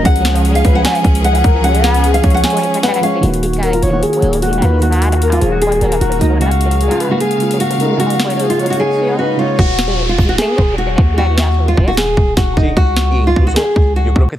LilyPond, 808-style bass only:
\new Staff \with { instrumentName = "808-style bass" } { \clef bass \time 4/4 \key ees \minor \tempo 4 = 151 des,4. des,8 r8 des,4 des,8~ | des,4. des,8 r2 | ees,,4. ees,,8 r8 ees,,4 ees,8~ | ees,4. ees,,4 ees,,8 ees,,8 des,8~ |
des,4~ des,16 r2 r8. | r1 | ees,,4. ees,,8 r8 ees,,4 ees,8~ | ees,4. ees,,4 ees,,8 ees,,8 ees,,8 |
des,4. des,8 r8 des,4 des,8 | }